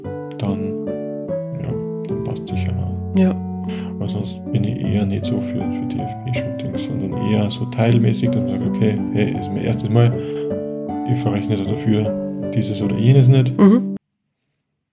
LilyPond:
\new Staff \with { instrumentName = "Nylon-string guitar" } { \time 6/8 \key d \major \tempo 4. = 52 << { b'8 a'8 d''8 cis''8 a'8 g'8 | fis'2~ fis'8 r8 | e''8 d''8 g''8 fis''8 d''8 c''8 | b'4. cis''8 b'8 g''8 |
fis''4 e''8 d''8 fis''4 | e''8 cis''8 d''8 b'8 r4 | } \\ { d8 a8 <a fis'>8 e8 a8 <a e'>8 | fis,8 a8 fis8 a8 fis8 d'8 | g,8 b8 <b d'>8 a,8 c'8 <c' d'>8 | b,8 b8 g8 b8 g8 d'8 |
d8 a8 a'8 a8 d'8 a8 | d8 g8 g'8 g8 e'8 g8 | } >> }